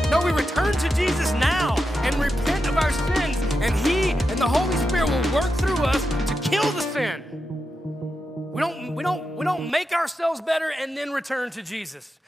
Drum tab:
CC |----------------|----------------|----------------|----------------|
RD |x-x-x-x-x-x-x-x-|x-x-x-x-x-x-x-xx|x-x-x-x-x-x-x-x-|x-x-x-x-x-x-x-xx|
HH |xxx-x-x-x-x-xxo-|xxx-x-x-x-x-xxo-|xxx-x-x-x-x-xxo-|xxx-x-x-x-x-xxo-|
SD |-o--oo-o---oo---|-oo-oooo-oo-ooo-|-o--oo-o---oo---|-oo-oooo-oo-ooo-|
BD |o--o------o-----|o--o------------|o--o------o-----|o--o------------|

CC |----------------|x---------------|----------------|
RD |x-x-x-x-x-x-x-x-|----------------|----------------|
HH |xxx-xxx-xxx-xxo-|--------------o-|--------------o-|
SD |-o--oo-o---oo---|----------------|----------------|
BD |o--o------------|----------------|----------------|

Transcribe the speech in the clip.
No, we return to Jesus now and repent of our sins, and He and the Holy Spirit will work through us to kill the sin. We don't, we, don't, we don't make ourselves better and then return to Jesus.